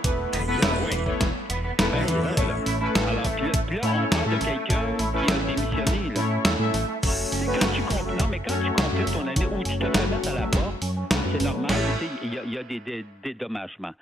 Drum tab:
CC |----------------|----------------|----------------|----------------|
HH |x-x-x-x-x-x-x-x-|x-o-x-o-x-o-x-o-|x-o-x-o-x-o-x-o-|x-o-x-o-x-o-x-o-|
SD |----o---o---o---|----o-------o---|----o---o---o---|----o-------o---|
BD |o------oo-------|o-----o-o-------|o------oo-------|o-----o-o-------|

CC |----------------|x---------------|
HH |x-o-x-o-x-o-x-o-|----------------|
SD |----o---o---o---|o---------------|
BD |o------oo-------|----------------|